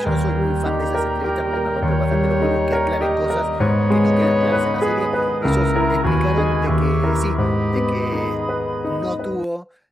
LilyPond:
<<
  \new Staff \with { instrumentName = "Flute" } { \time 3/4 \key gis \minor \tempo 4 = 99 ais''2.~ | ais''2~ ais''8 r8 | b''2. | ais''4 b''4 cis'''4 |
b''2~ b''8 r8 | }
  \new Staff \with { instrumentName = "Cor anglais" } { \time 3/4 \key gis \minor g''2.~ | g''2~ g''8 r8 | dis''2. | e''4 gis''4 e''4 |
dis''2~ dis''8 r8 | }
  \new Staff \with { instrumentName = "Clarinet" } { \time 3/4 \key gis \minor ais'8 r8 g'4 ais'4 | cis''2 dis''4 | cis''2 b'8 r8 | ais'4 fis'4 g'4 |
g'4 gis'4. r8 | }
  \new Staff \with { instrumentName = "Grand piano" } { \time 3/4 \key gis \minor dis,8 g8 dis'8 ais'8 g'8 ais'8 | dis,8 g8 dis'8 ais'8 g'8 ais'8 | gis,8 gis8 dis'8 b'8 gis'8 b'8 | cis,8 <e' ais'>8 dis,8 <dis' gis'>8 dis,8 <e' ais'>8 |
gis,8 b8 dis'8 b'8 dis'8 b'8 | }
  \new Staff \with { instrumentName = "French horn section" } { \time 3/4 \key gis \minor <g ais>2.~ | <g ais>2. | <dis b>2. | <e ais>4 <gis b>4 <e cis'>4 |
<dis b>2~ <dis b>8 r8 | }
>>